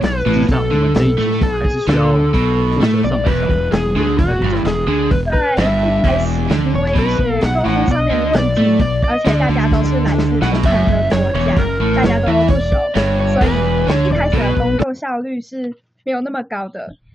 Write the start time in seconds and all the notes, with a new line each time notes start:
0.02 B1 B2 B4, snare, open hi-hat
0.26 A1 A2
0.48 B1 B2, kick, open hi-hat
0.52 A4
0.71 D2 D3
0.94 B1 B2, snare, open hi-hat
1.18 A2 A3
1.31 snare
1.41 B1 B2 G#4, kick, open hi-hat
1.65 kick
1.87 D2 D3 A4, snare, open hi-hat
2.33 B1 B2, kick, open hi-hat
2.71 snare
2.80 A2 A3, snare, open hi-hat
3.03 B1 B2 D5
3.26 E1 E2 B4, kick, open hi-hat
3.49 E1 E2, kick
3.72 E1 E2 G#4, snare, open hi-hat
3.95 D2 D3 G#4
4.19 E1 E2 F#4, kick, open hi-hat
4.41 G1 G2
4.55 snare
4.64 E1 E2 G#4, snare, open hi-hat
4.87 D2 D3 G#4
5.11 E1 E2 B4, kick, open hi-hat
5.33 B4, kick
5.57 G1 G2 E5, snare, open hi-hat
6.04 E1 E2, kick, open hi-hat
6.49 D2 D3, snare, open hi-hat
6.73 E1 E2 C#5
6.86 snare
6.95 B1 B2, kick, open hi-hat
6.99 B4
7.19 B1 B2, kick
7.41 B1 B2, snare, open hi-hat
7.46 F#5
7.65 A1 A2
7.69 F#5
7.88 B1 B2 D#5, kick, open hi-hat
8.10 D2 D3
8.33 B1 B2, snare, open hi-hat
8.38 D5
8.57 A2 A3
8.79 B1 B2 D5, kick, open hi-hat
9.03 D#5, kick
9.25 D2 D3, snare, open hi-hat
9.48 D2 D3
9.72 kick, snare
9.84 snare
10.06 snare
10.18 snare
10.41 B1 B2 F#5, snare
10.53 snare
10.63 F#1 F#2 E5, kick, open hi-hat, crash
10.87 F#1 F#2, kick
11.10 F#1 F#2 C#5, snare, open hi-hat
11.34 E1 E2 C#5
11.56 F#1 F#2 A#4, kick, open hi-hat
11.80 A1 A2
11.93 snare
12.03 F#1 F#2 C#5, snare, open hi-hat
12.27 E2 E3 E5
12.39 snare
12.48 E1 E2 D5, kick, open hi-hat
12.72 kick
12.95 G1 G2 C#5, snare, open hi-hat
13.20 C#5
13.41 E1 E2 B4, kick, open hi-hat
13.87 D2 D3 C#5, snare, open hi-hat
14.10 E1 E2 D5
14.33 B1 B2 B4, kick, open hi-hat
14.55 B1 B2, kick
14.79 B1 B2 A4, open hi-hat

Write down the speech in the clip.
实际上我们这一组还是需要负责上百条的评论要去整理。在一开始，因为一些沟通上面的问题，而且大家都是来自不同的国家，大家都不熟，所以一开始的工作效率是没有那么高的。